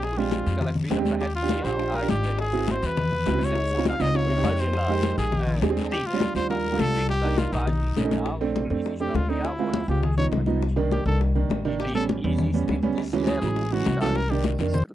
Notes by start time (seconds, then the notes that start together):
Already playing: A#1
0.02 G#4, high bongo, high conga, long guiro
0.17 G#3 C4 D4 F4 G4, high bongo, high conga
0.31 high bongo, high conga, short guiro
0.46 F2, high conga, short guiro
0.61 high bongo, high conga, low conga, long guiro
0.75 high bongo, high conga, low conga
0.90 D#2 G#3 C4 D4 G4, high bongo, low bongo, high conga, short guiro
0.98 G#3 C4 D4 G4
1.05 high bongo, high conga, short guiro
1.20 G4, high bongo, high conga, long guiro
1.35 F4, high bongo, high conga
1.42 D4 F4 G4
1.49 high bongo, high conga, short guiro
1.64 A#1 D4 F4 G4 C5, high conga, short guiro
1.78 D4 F4 G4, high bongo, high conga, long guiro
1.94 A#4, high bongo, high conga
2.01 D4 F4 G4
2.09 G#1 G4, high bongo, low bongo, high conga, short guiro
2.24 high bongo, high conga, short guiro
2.38 G#4, high bongo, high conga, long guiro
2.53 C4 E4 F#4, high bongo, high conga
2.68 C5, high bongo, high conga, short guiro
2.82 E2 B4, high conga, short guiro
2.97 high bongo, high conga, low conga, long guiro
3.12 high bongo, high conga, low conga
3.26 C#2 C4 E4 F#4, high bongo, low bongo, high conga, short guiro
3.33 C4 E4 F#4
3.41 C#5, high bongo, high conga, short guiro
3.55 high bongo, high conga, long guiro
3.71 high bongo, high conga
3.77 C4 D#4 F4
3.85 F5, high bongo, high conga, short guiro
3.99 C#2 C4 D#4 F4 D#5, high conga, short guiro
4.14 C4 D#4 F4 C#5, high bongo, high conga, long guiro
4.29 high bongo, high conga
4.37 C4 D#4 G4
4.43 F2, high bongo, low bongo, high conga, short guiro
4.58 C5, high bongo, high conga, short guiro
4.73 high bongo, high conga, long guiro
4.88 G#3 A#3 D#4 G4, high bongo, high conga
5.03 high bongo, high conga, short guiro
5.18 A#1 G#4, high conga, short guiro
5.32 high bongo, high conga, low conga, long guiro
5.47 high bongo, high conga, low conga
5.62 D#2 C4 D4 G#4, high bongo, low bongo, high conga, short guiro
5.70 C4 D4 G#4
5.77 high bongo, high conga, short guiro
5.91 G4, high bongo, high conga, long guiro
6.07 F4, high bongo, high conga
6.13 G3 D4 F4
6.20 high bongo, high conga, short guiro
6.35 D#2 G3 D4 F4 C5, high conga, short guiro
6.50 G3 D4 F4 A#4, high bongo, high conga, long guiro
6.65 high bongo, high conga
6.72 G3 D4 F4
6.79 C2 A4, high bongo, low bongo, high conga, short guiro
6.94 high bongo, high conga, short guiro
7.08 G4, high bongo, high conga, long guiro
7.24 A#3 D4 D#4, high bongo, high conga
7.38 F4, high bongo, high conga, short guiro
7.52 B1 D#4, high conga, short guiro
7.67 high bongo, high conga, low conga, long guiro
7.82 high conga
7.97 A#1 A3 C#4 D#4, low bongo, high conga, short guiro
8.04 A3 C#4 D#4
8.11 low bongo, high conga, short guiro
8.26 high bongo, high conga
8.41 A3 C4 D4, high bongo, high conga
8.56 high bongo, high conga
8.70 F2 A3 C4 D4, high conga
8.86 high bongo, high conga
9.00 A3 C4 D4 G4, high bongo, high conga
9.14 D2 F4, high bongo, low bongo, high conga
9.29 A3 C4 D4 D#4, high bongo, high conga
9.44 E4, high bongo, high conga
9.59 G#3 C4 F4, high bongo, high conga
9.74 high bongo, high conga
9.88 C#2 G#3 C4 F4 G4, high conga
10.03 G#4, high bongo, high conga, low conga
10.17 F3 B3 D#4 C#5, high bongo, high conga, low conga
10.32 C2, high bongo, low bongo, high conga
10.46 F3 B3 D#4, high bongo, high conga
10.61 high bongo, high conga
10.76 D#3 A#3 D4, high bongo, high conga
10.91 G4, high bongo, high conga
11.06 C2 D#3 A#3 D4 A4, high conga
11.21 high bongo, high conga
11.35 D#3 A#3 D4, high bongo, high conga
11.49 A1, high bongo, low bongo, high conga
11.65 D#3 A#3 D4, high bongo, high conga
11.79 G4, high bongo, high conga
11.94 G3 B3 C#4 A4, high bongo, high conga
12.09 high bongo, high conga
12.24 E2 G3 B3 C#4, high conga
12.38 high bongo, high conga, low conga
12.53 G3 B3 C#4, high bongo, high conga
12.68 D2, high bongo, low bongo, high conga
12.83 G3 B3 C#4, high bongo, high conga
12.98 high bongo, high conga, long guiro
13.13 E3 F#3 G#3 C#4, high bongo, high conga
13.27 G#4, high bongo, high conga, short guiro
13.42 A1 E3 F#3 G#3 C#4, high conga, short guiro
13.56 high bongo, high conga, long guiro
13.72 E3 F#3 G#3 C#4 F#4, high bongo, high conga
13.86 C2, high bongo, low bongo, high conga, short guiro
14.01 E3 F#3 G#3 C#4 A4, high bongo, high conga, short guiro
14.15 A#4, high bongo, high conga, long guiro
14.30 D#3 A#3 D4 G4, high bongo, high conga
14.44 high bongo, high conga, short guiro
14.59 F2 D#3 A#3 D4, high conga, short guiro
14.74 C5, high bongo, high conga, low conga, long guiro